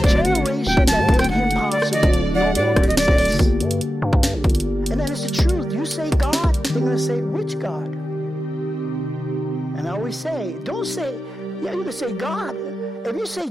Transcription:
0.00 0.26 D1 loud
0.00 3.33 D3 medium
0.00 3.36 D3 medium
0.00 3.36 D4 medium
0.00 3.36 F#4 medium
0.00 3.36 A4 medium
0.00 kick loud
0.00 closed hi-hat medium
0.04 3.36 A3 medium
0.04 0.21 D5 medium
0.10 3.38 F#4 medium
0.25 0.45 A1 loud
0.25 0.41 F#5 medium
0.25 closed hi-hat medium
0.35 closed hi-hat medium
0.46 closed hi-hat medium
0.67 0.77 D1 loud
0.67 0.83 G5 medium
0.77 1.00 D1 loud
0.77 kick loud
0.87 1.17 A5 medium
0.87 snare loud
0.87 closed hi-hat medium
0.98 1.08 A2 loud
1.09 1.31 D1 loud
1.09 kick loud
1.09 closed hi-hat medium
1.14 closed hi-hat medium
1.19 1.28 G5 medium
1.19 cross-stick loud
1.19 closed hi-hat medium
1.24 closed hi-hat medium
1.30 1.60 F#1 loud
1.30 1.69 F#5 medium
1.51 closed hi-hat medium
1.72 1.88 D5 medium
1.72 closed hi-hat medium
1.82 cross-stick medium
1.92 2.32 D5 medium
1.92 2.09 D#5 medium
1.92 closed hi-hat medium
2.03 2.57 D1 loud
2.03 kick loud
2.03 closed hi-hat medium
2.13 closed hi-hat medium
2.35 2.51 D5 medium
2.35 2.55 F#5 medium
2.55 2.75 A2 loud
2.55 2.85 D5 medium
2.55 closed hi-hat loud
2.76 3.07 D1 loud
2.76 kick medium
2.76 cross-stick medium
2.76 closed hi-hat medium
2.83 2.95 D#5 medium
2.83 closed hi-hat medium
2.90 closed hi-hat medium
2.97 3.37 D5 loud
2.97 snare loud
3.08 3.30 D1 loud
3.08 kick medium
3.18 closed hi-hat medium
3.18 open hi-hat medium
3.25 3.39 F#1 loud
3.25 closed hi-hat medium
3.32 6.68 D3 medium
3.32 closed hi-hat medium
3.39 3.62 G1 loud
3.39 6.72 G3 medium
3.39 6.71 A#3 medium
3.39 6.72 G4 medium
3.39 6.72 A#4 medium
3.39 6.72 D5 medium
3.39 kick loud
3.39 closed hi-hat medium
3.45 6.74 G4 medium
3.60 3.80 G2 loud
3.60 closed hi-hat medium
3.71 closed hi-hat medium
3.81 closed hi-hat medium
4.02 4.12 G2 loud
4.13 4.35 G2 loud
4.13 kick medium
4.23 snare loud
4.23 closed hi-hat medium
4.34 4.44 A#1 loud
4.44 5.05 G1 loud
4.44 kick medium
4.44 closed hi-hat soft
4.50 closed hi-hat medium
4.55 closed hi-hat medium
4.60 closed hi-hat medium
4.86 closed hi-hat medium
5.07 closed hi-hat medium
5.28 closed hi-hat medium
5.39 kick loud
5.39 closed hi-hat medium
5.49 closed hi-hat medium
5.91 closed hi-hat medium
6.12 kick medium
6.12 closed hi-hat medium
6.23 closed hi-hat medium
6.33 snare loud
6.44 kick medium
6.54 closed hi-hat medium
6.65 snare medium
6.65 closed hi-hat medium
6.69 10.04 D#3 medium
6.75 10.07 C3 medium
6.75 10.07 C4 medium
6.75 10.07 D#4 medium
6.75 10.07 G4 medium
6.81 10.10 G4 medium
10.11 13.41 G3 medium
10.11 13.41 G4 medium
10.11 13.41 A#4 medium
10.11 13.41 D5 medium

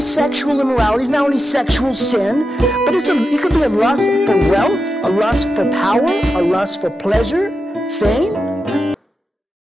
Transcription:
0.00 0.42 E2 medium
0.00 0.17 B3 soft
0.00 1.08 D4 soft
0.00 0.48 G#4 soft
0.18 1.99 B3 soft
0.48 1.68 G#4 soft
0.78 1.33 E2 medium
0.78 kick medium
1.09 1.71 D4 soft
1.68 2.23 E2 medium
1.68 2.29 E4 soft
1.68 kick medium
2.00 2.89 B3 soft
2.30 2.62 E4 soft
2.58 3.13 E2 medium
2.58 kick medium
2.62 3.97 B4 medium
2.90 3.04 B3 soft
3.04 4.10 D4 soft
3.49 4.04 E2 medium
3.49 kick medium
3.81 5.28 B3 soft
3.98 4.26 G4 medium
4.11 4.72 D4 soft
4.27 4.57 G4 medium
4.41 4.96 E2 medium
4.41 kick medium
4.57 5.02 E4 loud
4.73 5.29 D4 soft
5.04 7.13 E4 medium
5.32 5.87 E2 medium
5.32 5.92 D4 soft
5.32 kick medium
5.63 5.91 B3 soft
5.93 6.07 B3 soft
6.07 6.52 D4 soft
6.22 6.77 E2 medium
6.22 kick medium
6.53 8.65 D4 soft
7.14 7.68 E2 medium
7.14 7.74 E4 soft
7.14 kick medium
7.75 8.68 E4 soft
8.04 8.34 E2 medium
8.04 kick medium
8.35 8.65 F#2 medium
8.65 8.94 G#2 medium
8.65 8.94 D4 medium
8.65 8.94 G4 medium

